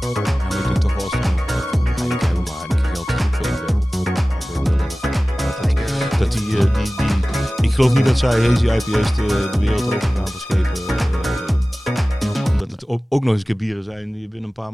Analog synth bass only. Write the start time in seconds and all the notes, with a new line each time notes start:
0.02 B2
0.16 G#2
0.27 C#3
0.51 B1
0.65 B1
1.14 B1
1.49 B1
1.73 B1
1.97 B2
2.22 B1
2.36 F#2
3.09 B1
3.44 B1
3.68 G#2
3.93 F#2
4.06 F#2
4.42 C#2
4.55 C#2
5.03 C#2
5.39 C#2
5.64 C#2
5.88 C#3
6.12 C#2
6.26 B2
6.99 C#2
7.34 C#2
7.59 A#2
7.83 B2
7.97 G#2
8.07 C#3
8.32 B1
8.46 B1
8.94 B1
9.29 B1
9.54 B1
9.78 B2
10.03 B1
10.16 F#2
10.89 B1
11.25 B1
11.87 B2
12.22 G#2
12.36 C#3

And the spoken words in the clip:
Ja, maar ik denk toch wel het dan over, over Heineken hebben, maar Heineken geldt dus ook voor InBev of eh, AB Miller of eh, weet ik wat. Dat, Tiger. dat ik die, eh, die, die, ik geloof niet dat zij hazy IPA's de, de wereld over gaan verschepen. omdat het ook, ook nog eens een keer bieren zijn die je binnen een paar